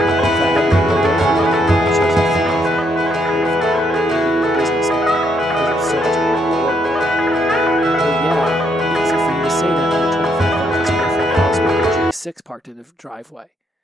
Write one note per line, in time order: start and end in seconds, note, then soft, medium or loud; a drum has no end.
0.00 12.11 E2 medium
0.00 12.11 E3 medium
0.00 0.09 B4 medium
0.07 0.22 G#2 medium
0.07 0.23 E3 medium
0.07 0.24 B3 medium
0.07 0.24 E4 medium
0.07 0.19 B4 loud
0.07 bodhran medium
0.19 0.23 C#5 loud
0.23 0.39 G#2 medium
0.23 0.40 E3 medium
0.23 0.41 B3 loud
0.23 0.42 E4 medium
0.23 0.56 B4 loud
0.23 bodhran medium
0.40 0.54 G#2 medium
0.40 0.55 E3 medium
0.40 0.56 B3 medium
0.40 0.57 E4 medium
0.40 bodhran soft
0.55 0.70 G#2 medium
0.55 0.70 E3 medium
0.55 0.72 B3 medium
0.55 0.72 E4 medium
0.55 0.71 G#4 medium
0.55 bodhran medium
0.70 0.87 A2 medium
0.70 0.88 E3 medium
0.70 0.89 C#4 medium
0.70 0.90 E4 medium
0.70 0.96 F#4 medium
0.70 bodhran medium
0.88 1.01 A2 medium
0.88 1.03 E3 medium
0.88 1.04 C#4 medium
0.88 1.05 E4 medium
0.88 bodhran medium
0.96 1.05 G#4 medium
1.03 1.17 A2 medium
1.03 1.17 E3 medium
1.03 1.18 C#4 medium
1.03 1.20 E4 medium
1.03 1.19 A4 loud
1.03 bodhran medium
1.18 1.34 A2 medium
1.18 1.35 E3 medium
1.18 1.36 C#4 loud
1.18 1.37 E4 loud
1.18 1.39 C#5 loud
1.18 bodhran medium
1.35 1.50 A2 medium
1.35 1.51 E3 medium
1.35 1.53 C#4 medium
1.35 1.53 E4 medium
1.35 1.43 D#5 medium
1.35 bodhran soft
1.44 1.53 B4 medium
1.51 1.67 A2 medium
1.51 1.67 E3 medium
1.51 1.68 C#4 medium
1.51 1.68 E4 medium
1.51 1.69 A4 loud
1.51 bodhran medium
1.67 1.85 G#2 medium
1.67 1.85 E3 medium
1.67 1.86 B3 medium
1.67 1.86 E4 medium
1.67 2.46 G#4 medium
1.67 bodhran medium
1.86 1.99 G#2 medium
1.86 2.00 E3 medium
1.86 2.02 B3 medium
1.86 2.03 E4 medium
1.86 bodhran medium
2.01 2.15 G#2 medium
2.01 2.15 E3 medium
2.01 2.16 B3 medium
2.01 2.17 E4 medium
2.01 bodhran medium
2.10 bodhran medium
2.16 2.32 G#2 medium
2.16 2.34 E3 loud
2.16 2.35 B3 loud
2.16 2.35 E4 loud
2.16 bodhran medium
2.33 2.47 G#2 medium
2.33 2.49 E3 medium
2.33 2.50 B3 medium
2.33 2.51 E4 medium
2.33 bodhran soft
2.46 2.63 G#2 medium
2.46 2.65 E3 medium
2.46 2.65 C#5 medium
2.46 2.50 D#5 medium
2.46 bodhran medium
2.51 2.66 B3 medium
2.51 2.66 E4 medium
2.65 2.96 G#2 medium
2.65 2.98 E3 medium
2.65 2.99 B3 medium
2.65 3.00 E4 medium
2.65 2.78 B4 medium
2.78 2.96 C#5 medium
2.78 2.82 D#5 medium
2.96 3.13 G#2 soft
2.96 3.13 E3 medium
2.96 3.13 B3 medium
2.96 3.06 B4 medium
3.00 3.14 E4 medium
3.06 3.11 C#5 medium
3.11 3.44 G#2 medium
3.11 3.46 E3 medium
3.11 3.48 B3 medium
3.11 3.25 G#4 medium
3.16 3.49 E4 medium
3.25 3.43 G#4 medium
3.25 3.29 B4 medium
3.43 3.61 G#2 medium
3.43 3.61 E3 medium
3.43 3.60 B4 medium
3.43 3.46 C#5 medium
3.48 3.62 B3 medium
3.48 3.62 E4 medium
3.60 3.93 A2 medium
3.60 3.95 E3 medium
3.60 3.96 B3 medium
3.60 3.97 E4 medium
3.60 3.74 A4 loud
3.74 3.79 C#5 medium
3.79 3.90 B4 medium
3.90 4.08 A2 medium
3.90 4.11 G#4 medium
3.90 3.94 C#5 medium
3.96 4.09 E3 medium
3.96 4.10 B3 medium
3.96 4.10 E4 medium
4.09 4.41 A2 medium
4.09 4.42 E3 medium
4.09 4.44 B3 medium
4.09 4.44 E4 medium
4.09 4.43 F#4 medium
4.42 4.58 A2 soft
4.42 4.58 E3 soft
4.42 4.59 B3 medium
4.42 4.59 E4 medium
4.42 4.55 A4 medium
4.55 4.90 G#2 medium
4.55 4.91 G#4 medium
4.55 4.59 B4 medium
4.60 4.91 E3 medium
4.60 4.93 B3 medium
4.60 4.94 E4 medium
4.91 5.06 G#2 soft
4.91 5.07 E3 medium
4.91 5.08 B3 medium
4.91 5.08 E4 medium
4.91 5.02 D#5 medium
5.02 5.23 E5 medium
5.02 5.06 F#5 medium
5.07 5.39 G#2 medium
5.07 5.41 E3 medium
5.07 5.42 B3 medium
5.07 5.43 E4 medium
5.23 5.38 C#5 medium
5.38 5.55 G#2 medium
5.38 5.55 E3 medium
5.38 5.51 B4 medium
5.43 5.56 B3 medium
5.43 5.57 E4 medium
5.51 5.68 D#5 loud
5.51 5.54 F#5 loud
5.56 5.87 A2 medium
5.56 5.89 E3 medium
5.56 5.90 B3 medium
5.56 5.92 E4 medium
5.68 5.83 C#5 medium
5.68 5.71 F#5 medium
5.83 5.88 D#5 medium
5.88 6.02 A2 medium
5.88 6.03 E3 medium
5.88 6.04 B3 medium
5.88 5.97 B4 medium
5.92 6.04 E4 medium
5.97 6.01 C#5 medium
6.01 6.34 A2 medium
6.01 6.36 E3 medium
6.01 6.37 B3 medium
6.01 6.34 A4 medium
6.06 6.38 E4 medium
6.34 6.51 A2 soft
6.34 6.51 E3 medium
6.34 6.52 B3 medium
6.34 6.68 C#5 medium
6.38 6.52 E4 medium
6.51 6.83 G#2 medium
6.51 6.85 E3 medium
6.51 6.86 B3 medium
6.51 6.87 E4 medium
6.68 6.85 B4 medium
6.84 6.99 G#2 medium
6.84 7.01 E3 medium
6.84 7.01 B3 medium
6.84 7.02 E4 medium
6.84 6.95 C#5 medium
6.95 6.99 D#5 medium
6.99 7.32 G#2 medium
6.99 7.34 E3 medium
6.99 7.35 B3 medium
6.99 7.36 E4 medium
6.99 7.19 B4 medium
7.19 7.27 G#4 medium
7.27 7.32 B4 medium
7.32 7.49 G#2 soft
7.32 7.49 E3 medium
7.32 7.50 B3 medium
7.32 7.49 G#4 loud
7.32 7.34 A4 medium
7.37 7.50 E4 medium
7.49 7.82 A2 medium
7.49 7.84 E3 medium
7.49 7.85 B3 medium
7.49 7.86 E4 medium
7.49 7.67 B4 loud
7.67 7.78 F#5 medium
7.78 7.83 G#5 loud
7.83 7.97 A2 medium
7.83 7.98 E3 medium
7.83 7.99 B3 medium
7.83 7.99 E4 medium
7.83 7.94 E5 loud
7.94 8.31 E5 loud
7.94 7.98 F#5 loud
7.99 8.30 A2 medium
7.99 8.32 E3 medium
7.99 8.33 B3 medium
7.99 8.34 E4 medium
8.31 8.46 A2 medium
8.31 8.46 E3 medium
8.31 8.47 B3 medium
8.31 8.48 E4 medium
8.31 8.43 C#5 loud
8.43 8.77 G#2 medium
8.43 8.47 D#5 medium
8.47 8.79 E3 medium
8.47 8.80 B3 medium
8.47 8.81 E4 medium
8.47 8.60 B4 medium
8.60 8.64 D#5 medium
8.64 8.80 C#5 medium
8.79 8.94 G#2 medium
8.79 8.94 E3 medium
8.79 8.95 B3 medium
8.79 8.95 E4 medium
8.79 8.95 B4 medium
8.95 9.26 G#2 medium
8.95 9.28 E3 medium
8.95 9.29 B3 medium
8.95 9.30 E4 medium
8.95 9.10 G#4 medium
9.10 9.29 G#4 medium
9.10 9.14 B4 medium
9.28 9.42 G#2 medium
9.28 9.43 E3 medium
9.28 9.44 B3 medium
9.28 9.44 E4 medium
9.28 9.44 F#4 medium
9.44 9.75 G#2 medium
9.44 9.77 E3 medium
9.44 9.78 B3 medium
9.44 10.25 E4 medium
9.44 9.79 E4 medium
9.76 9.90 G#2 medium
9.76 9.90 E3 soft
9.76 9.91 B3 medium
9.76 9.92 E4 medium
9.91 10.22 G#2 medium
9.91 10.24 E3 medium
9.91 10.26 B3 medium
9.91 10.26 E4 loud
10.24 10.38 G#2 medium
10.24 10.39 E3 medium
10.24 10.39 B3 medium
10.24 10.40 E4 medium
10.24 10.40 C#5 medium
10.40 10.71 G#2 medium
10.40 10.73 E3 medium
10.40 10.74 B3 medium
10.40 10.75 E4 medium
10.40 10.52 B4 loud
10.40 bodhran medium
10.52 10.56 D#5 medium
10.56 10.71 C#5 medium
10.71 10.85 G#2 medium
10.71 10.86 E3 medium
10.71 10.87 B3 medium
10.71 10.85 B4 medium
10.71 bodhran medium
10.75 10.87 E4 medium
10.81 bodhran medium
10.85 11.18 G#2 medium
10.85 11.20 E3 medium
10.85 11.22 B3 medium
10.85 11.23 E4 medium
10.85 10.99 G#4 medium
10.85 bodhran medium
10.99 11.03 B4 medium
11.03 11.19 G#4 medium
11.03 bodhran soft
11.19 11.34 G#2 medium
11.19 11.35 E3 medium
11.19 11.35 B3 medium
11.19 11.36 E4 medium
11.19 11.31 B4 medium
11.19 bodhran medium
11.31 11.66 A2 medium
11.31 11.53 A4 medium
11.31 11.35 C#5 medium
11.36 11.68 E3 medium
11.36 11.69 B3 medium
11.36 11.70 E4 medium
11.36 bodhran medium
11.53 11.66 B4 medium
11.66 11.82 A2 medium
11.66 11.83 E3 medium
11.66 11.83 B3 medium
11.66 11.68 F#4 medium
11.66 11.80 G#4 medium
11.66 bodhran medium
11.70 11.84 E4 medium
11.77 11.83 B4 medium
11.77 bodhran medium
11.83 12.11 A2 medium
11.83 12.11 E3 medium
11.83 12.11 B3 medium
11.83 12.11 E4 medium
11.83 12.11 F#4 medium
11.83 bodhran medium
12.03 bodhran soft